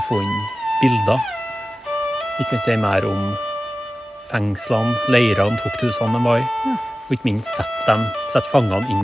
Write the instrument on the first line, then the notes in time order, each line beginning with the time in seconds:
erhu
Already playing: A5
0.13 B5
0.48 A5
1.17 E5
1.85 D5
2.21 E5
2.92 D5
4.58 E5
4.65 D5
5.36 E5
5.73 D5
6.07 A4
7.46 E5
7.53 D5
7.60 E5
8.14 D5
8.47 E5
8.82 A5